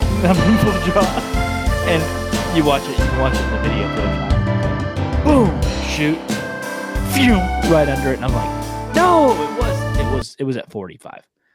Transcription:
0.01 upright bass F1, clean electric guitar F2 C3, twelve-string acoustic guitar F3 A3 C4 F4, tonewheel organ C4 F4 A4 C5, kick, open hi-hat
0.34 upright bass F1, twelve-string acoustic guitar F2 C3 F3 A3 C4 F4, accordion D5, crash
0.67 twelve-string acoustic guitar F3 A3 C4, open hi-hat
0.71 twelve-string acoustic guitar F4
0.85 twelve-string acoustic guitar F3 A3 C4 F4
1.00 twelve-string acoustic guitar F2 C3 F3 A3 C4 F4, accordion E5, snare, open hi-hat
1.18 twelve-string acoustic guitar F3 A3 C4 F4, snare
1.34 upright bass F1, twelve-string acoustic guitar F3 A3 C4 F4, accordion F5, kick, open hi-hat
1.50 twelve-string acoustic guitar F3 A3 C4 F4, muted clean electric guitar stroke
1.66 upright bass F1, accordion D5, kick, open hi-hat
1.84 twelve-string acoustic guitar F3 A3 C4 F4
1.99 clean electric guitar F3 A3 C4, accordion D5, open hi-hat
2.03 clean electric guitar F4
2.17 twelve-string acoustic guitar F3 A3 C4 F4, muted clean electric guitar stroke
2.32 twelve-string acoustic guitar F2 C3 F3 A3 C4 F4, snare, open hi-hat
2.49 clean electric guitar F3 A3 C4 F4
2.65 twelve-string acoustic guitar F3 A3 C4 F4, open hi-hat
2.81 twelve-string acoustic guitar F3 A3 C4 F4
2.98 upright bass C2, twelve-string acoustic guitar C3 E3 G3 D4 E4, tonewheel organ D4 E4 G4 C5, accordion C5, kick, snare
3.31 twelve-string acoustic guitar E3 G3 D4 E4, snare
3.48 twelve-string acoustic guitar G3 D4 E4
3.64 twelve-string acoustic guitar C3 E3 G3 D4 E4, accordion E5, high tom
3.81 twelve-string acoustic guitar G3 D4 E4
3.96 upright bass C2, twelve-string acoustic guitar E3 G3 D4 E4, high tom
4.13 twelve-string acoustic guitar G3 D4 E4, muted clean electric guitar stroke
4.30 upright bass G2, accordion D5, kick, mid tom
4.46 twelve-string acoustic guitar G3 D4 E4, mid tom
4.63 upright bass C2, clean electric guitar E3 G3 D4 E4, mid tom
4.79 twelve-string acoustic guitar G3 D4 E4, muted clean electric guitar stroke, mid tom
4.96 twelve-string acoustic guitar C3 E3 G3 D4 E4, mid tom
5.13 upright bass E2, clean electric guitar D4 E4, floor tom
5.17 clean electric guitar G3
5.29 upright bass D2, twelve-string acoustic guitar E3 G3 D4 E4, floor tom
5.45 upright bass C2, floor tom
5.62 upright bass C2, twelve-string acoustic guitar C3 E3 G3 D4 E4, tonewheel organ D4 E4 G4 C5, kick, crash
5.95 twelve-string acoustic guitar E3 G3 D4 E4, open hi-hat
6.28 twelve-string acoustic guitar C3 E3 G3 D4 E4, accordion C5, snare, open hi-hat
6.61 twelve-string acoustic guitar E3 G3 D4 E4, open hi-hat
6.65 clean electric guitar C3 E3
6.78 twelve-string acoustic guitar G3 D4 E4
6.95 upright bass G2, accordion E5, kick, open hi-hat
7.12 accordion F#5
7.28 upright bass C2, twelve-string acoustic guitar E3 G3 D4 E4, kick, open hi-hat
7.45 twelve-string acoustic guitar G3 D4 E4
7.61 twelve-string acoustic guitar C3 E3 G3 D4 E4, accordion G5, snare, open hi-hat
7.94 twelve-string acoustic guitar E3 G3 D4 E4, open hi-hat
8.11 twelve-string acoustic guitar G3 D4 E4
8.27 upright bass A1, twelve-string acoustic guitar A2 D3 A3 D4 E4, tonewheel organ D4 E4 A4 D5, kick, open hi-hat
8.61 twelve-string acoustic guitar D3 A3 D4 E4, open hi-hat
8.88 accordion B4
8.94 twelve-string acoustic guitar A2 D3 A3 D4 E4, accordion A4, snare, open hi-hat
9.28 clean electric guitar A2, twelve-string acoustic guitar D3 A3 D4 E4, snare, open hi-hat
9.46 twelve-string acoustic guitar A3 D4 E4
9.60 upright bass A1, accordion C#5, kick, open hi-hat
9.77 accordion D5
9.94 upright bass F#1, twelve-string acoustic guitar D3 A3 D4, kick, open hi-hat
9.99 twelve-string acoustic guitar E4
10.13 twelve-string acoustic guitar A3 D4 E4

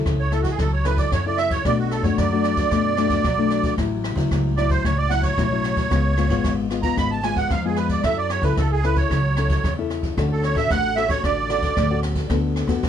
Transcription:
Already playing: nylon-string guitar C#4 E4 A4
0.06 upright bass C#2, nylon-string guitar C#3, kick, cross-stick, ride
0.20 accordion C#5
0.32 nylon-string guitar C#4 E4 A4, accordion A4, cross-stick, ride
0.42 accordion F#4, kick, ride
0.50 accordion G#4
0.59 upright bass C#2, nylon-string guitar F#3, accordion A4, kick, cross-stick, ride
0.73 accordion C#5
0.85 nylon-string guitar C#4 E4 A4, accordion B4, cross-stick, ride
0.97 accordion D5, kick, ride
1.12 upright bass F#2, nylon-string guitar C#3, accordion C#5, kick, cross-stick, ride
1.26 nylon-string guitar C#4 E4 A4, accordion D5
1.38 accordion E5, cross-stick, ride
1.51 accordion C#5, kick, ride
1.65 upright bass B1, nylon-string guitar B2 A3 D4 F#4, accordion D5, kick, cross-stick, ride
1.79 accordion F#4
1.91 accordion A4, cross-stick, ride
2.03 upright bass F#2, nylon-string guitar A3 D4 F#4, accordion C#5, kick, ride
2.18 upright bass F#2, nylon-string guitar F#3, accordion D5, kick, cross-stick, ride
2.32 nylon-string guitar A3 D4 F#4
2.44 cross-stick, ride
2.57 kick, ride
2.71 upright bass F#2, nylon-string guitar B2 A3 D4 F#4, kick, cross-stick, ride
2.97 nylon-string guitar A3 D4 F#4, cross-stick, ride
3.10 kick, ride
3.24 upright bass B1, nylon-string guitar F#3, kick, cross-stick, ride
3.38 nylon-string guitar A3 D4 F#4
3.50 cross-stick, ride
3.63 kick, ride
3.78 upright bass A1, nylon-string guitar A2 F#3 C#4 E4, kick, cross-stick, ride
4.04 cross-stick, ride
4.15 upright bass C#2, nylon-string guitar F#3 C#4 E4, kick, ride
4.30 upright bass C#2, nylon-string guitar A2, kick, cross-stick, ride
4.57 nylon-string guitar F#3 C#4 E4, accordion D5, cross-stick, ride
4.70 accordion C5, kick, ride
4.84 upright bass C#2, nylon-string guitar A2, accordion C#5, kick, cross-stick, ride
4.98 accordion D5
5.09 nylon-string guitar F#3 C#4 E4, accordion F#5, cross-stick, ride
5.23 accordion C#5, kick, ride
5.38 upright bass B1, nylon-string guitar A2 F#3 C#4 E4, kick, cross-stick, ride
5.51 nylon-string guitar F#3 C#4 E4
5.64 cross-stick, ride
5.77 kick, ride
5.90 upright bass C#2, nylon-string guitar C#3 G#3 B3 F4, kick, cross-stick, ride
6.17 nylon-string guitar G#3 B3 F4, cross-stick, ride
6.29 upright bass G#1, nylon-string guitar G#3 B3 F4, kick, ride
6.44 upright bass G#1, nylon-string guitar G#2, kick, cross-stick, ride
6.70 nylon-string guitar G#3 B3 F4, cross-stick, ride
6.83 nylon-string guitar G#3 B3 F4, accordion A#5, kick, ride
6.97 upright bass G#1, nylon-string guitar C#3, accordion B5, kick, cross-stick, ride
7.11 accordion A5
7.23 nylon-string guitar G#3 B3 F4, accordion G#5, cross-stick, ride
7.36 accordion F#5, kick, ride
7.50 upright bass F2, nylon-string guitar G#2, accordion F5, kick, cross-stick, ride
7.65 nylon-string guitar G#3 B3 F4, accordion G#4
7.76 accordion B4, cross-stick, ride
7.89 accordion D5, kick, ride
8.03 upright bass F#2, nylon-string guitar F#3 C#4 E4 A4, accordion E5, kick, cross-stick, ride
8.18 accordion D5
8.30 accordion C#5, cross-stick, ride
8.42 upright bass C#2, nylon-string guitar C#4 E4 A4, accordion B4, kick, ride
8.57 upright bass C#2, nylon-string guitar C#3, accordion A4, kick, cross-stick, ride
8.72 accordion G#4
8.83 nylon-string guitar C#4 E4 A4, accordion B4, cross-stick, ride
8.96 accordion C#5, kick, ride
9.11 upright bass C#2, nylon-string guitar F#3, kick, cross-stick, ride
9.37 nylon-string guitar C#4 E4 A4, cross-stick, ride
9.49 kick, ride
9.64 upright bass E2, nylon-string guitar C#3, kick, cross-stick, ride
9.78 nylon-string guitar C#4 E4 A4
9.90 cross-stick, ride
10.03 kick, ride
10.17 upright bass D2, nylon-string guitar D3 C#4 F#4 A4, kick, cross-stick, ride
10.32 accordion A4
10.43 accordion C#5, cross-stick, ride
10.55 upright bass A1, nylon-string guitar C#4 F#4 A4, accordion E5, kick, ride
10.70 upright bass A1, nylon-string guitar A2, accordion F#5, kick, cross-stick, ride
10.96 nylon-string guitar C#4 F#4 A4, accordion E5, cross-stick, ride
11.09 nylon-string guitar C#4 F#4 A4, accordion C#5, kick, ride
11.24 upright bass A1, nylon-string guitar D3, accordion D5, kick, cross-stick, ride
11.49 nylon-string guitar C#4 F#4 A4, cross-stick, ride
11.62 kick, ride
11.76 upright bass D2, nylon-string guitar A2, kick, cross-stick, ride
11.90 nylon-string guitar C#4 F#4 A4
12.03 cross-stick, ride
12.15 kick, ride
12.29 upright bass D2, nylon-string guitar D3 B3 F#4 A4, kick, cross-stick, ride
12.56 cross-stick, ride
12.67 upright bass F#2, nylon-string guitar B3 F#4 A4, kick, ride
12.83 upright bass F#2, nylon-string guitar D3, kick, cross-stick, ride

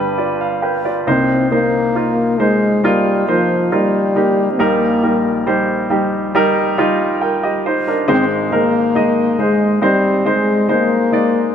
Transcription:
Already playing: grand piano G1 G2 G3 D4 B4
0.18 grand piano F4 D5
0.41 grand piano F5
0.62 grand piano B4 G5
0.85 grand piano F4 D5
1.07 grand piano C2 C3 A#3 D#4 C5, french horn C4
1.51 french horn A#3, grand piano A#3 D#4 C5
1.95 grand piano A#3 D#4 F4
2.39 french horn G#3, grand piano A#3 D#4 C5
2.84 french horn G3, grand piano A#3 D#4 F4
3.28 french horn F3, grand piano A#3 D#4 C5
3.72 french horn G3, grand piano A#3 D#4 F4
4.16 grand piano A#3 D#4 G4
4.52 french horn C4
4.59 grand piano A#1 A#2 G3 D#4 A#4, french horn A#3
5.03 grand piano G3 D#4 A#4
5.46 grand piano G3 D#4 C5
5.90 grand piano G3 D#4 G4
6.35 grand piano G3 D#4 A#4
6.78 grand piano G3 D#4 F4
7.21 grand piano A#4 G5
7.43 grand piano G4 D#5
7.66 grand piano D#4 C5
7.87 grand piano D4 A#4
8.08 grand piano G#1 G#2 G#3 D#4 C5, french horn C4
8.52 grand piano G#3 D#4 A#4, french horn A#3
8.95 grand piano G#3 D#4 D#5
9.39 grand piano G#3 D#4 C5, french horn G#3
9.82 french horn G3, grand piano C4 D#4 C5
10.25 grand piano G#3 D#4 C5, french horn G#3
10.69 grand piano G#3 D#4 C5, french horn A#3
11.12 grand piano G#3 D#4 D5

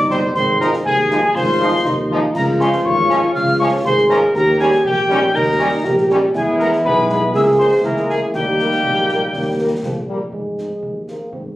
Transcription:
Already playing: tuba G1, euphonium D#4
0.10 trombone section G3 C4, french horn section G3 D#4 G4, cornet C5, piccolo C6, snare
0.35 tuba G#1, euphonium C4, cornet C5, piccolo C6, concert bass drum, snare, crash
0.60 trombone section F3 D#4, french horn section G#3 D#4 F4, cornet A#4, piccolo A#5, snare
0.73 snare
0.85 tuba D#2, cornet G#4, piccolo G#5, concert bass drum
1.09 trombone section F3 D#4, french horn section G#3 D#4 F4, snare
1.35 tuba G#1, euphonium F4, cornet C5, piccolo C6, concert bass drum, snare
1.60 trombone section F3 D#4, french horn section G#3 D#4 F4
1.85 tuba D#2, euphonium D#4, concert bass drum, snare
2.10 trombone section F3 D#4, french horn section G#3 D#4 F4
2.34 tuba C#2, euphonium F4, cornet A#4, piccolo A#5, concert bass drum, snare, crash
2.59 trombone section F3 C#4, french horn section G#3 C#4 F4, cornet C5, piccolo C6, snare
2.73 snare
2.85 tuba G#1, cornet C#5, piccolo C#6, concert bass drum
3.09 trombone section F3 C#4, french horn section G#3 C#4 F4, snare
3.34 tuba C#2, cornet F5, piccolo F6, concert bass drum, snare
3.60 trombone section F3 C#4, french horn section G#3 C#4 F4, cornet C#5, piccolo C#6
3.84 tuba G#1, euphonium G#4, cornet C5, piccolo C6, concert bass drum, snare
3.97 snare
4.09 trombone section F3 C#4, french horn section G#3 C#4 F4, cornet A#4, piccolo A#5, snare
4.34 tuba D#2, euphonium G4, cornet A#4, piccolo A#5, concert bass drum, snare, crash
4.59 french horn section G3 C#4 D#4, trombone section G3 C#4, cornet G#4, piccolo G#5, snare
4.72 snare
4.84 tuba A#1, cornet G4, piccolo G5, concert bass drum
5.09 trombone section G3 C#4, french horn section G3 C#4 D#4, snare
5.34 tuba D#2, euphonium D#4, cornet A#4, piccolo A#5, concert bass drum, snare
5.59 trombone section G3 C#4, french horn section G3 C#4 D#4
5.84 tuba A#1, euphonium G4, concert bass drum, snare
5.98 snare
6.10 trombone section G3 C#4, french horn section G3 C#4 D#4, snare
6.34 tuba E2, trombone section G#3 B3, euphonium E4, cornet G#4, piccolo G#5, concert bass drum, snare, crash
6.58 french horn section G#3 B3 G#4, cornet A#4, piccolo A#5, snare
6.73 snare
6.84 tuba B1, trombone section G#3 B3, cornet B4, piccolo B5, concert bass drum
7.09 french horn section G#3 B3 G#4, snare
7.34 tuba C#2, trombone section G#3 A#3, euphonium G#4, cornet E5, piccolo E6, concert bass drum, snare
7.59 french horn section G#3 A#3 A#4, cornet C5, piccolo C6
7.83 tuba C#2, trombone section G#3 A#3, euphonium E4, cornet A#4, piccolo A#5, concert bass drum, snare
7.97 snare
8.09 french horn section G#3 A#3 A#4, cornet G#4, piccolo G#5, snare
8.34 tuba D#2, trombone section G3 A#3, euphonium D#4, cornet G4, piccolo G5, concert bass drum, snare, crash
8.59 french horn section G3 A#3 A#4, snare
8.71 snare
8.83 tuba A#1, concert bass drum
9.09 french horn section G3 A#3 A#4, snare
9.33 tuba D#2, concert bass drum, snare
9.59 french horn section G3 A#3 A#4
9.82 tuba A#1, euphonium F3, concert bass drum, snare
10.08 euphonium G3, french horn section G3 A#3 A#4
10.32 tuba G#2, euphonium G#3, concert bass drum
10.58 french horn section C4 D#4 G#4, cornet C5, snare
10.83 tuba D#2, concert bass drum
11.08 euphonium A#3, french horn section C4 D#4 G#4, cornet C5, snare
11.32 tuba G#2, euphonium C4, concert bass drum

